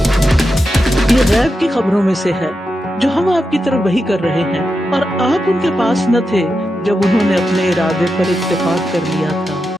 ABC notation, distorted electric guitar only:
X:1
M:4/4
L:1/16
Q:1/4=172
K:F#m
V:1 name="Distorted electric guitar"
z6 z [F,CF] z8 | [F,CF]16- | [F,CF]16 | [F,CF]16- |
[F,CF]16 | [F,CF]16- | [F,CF]16 |]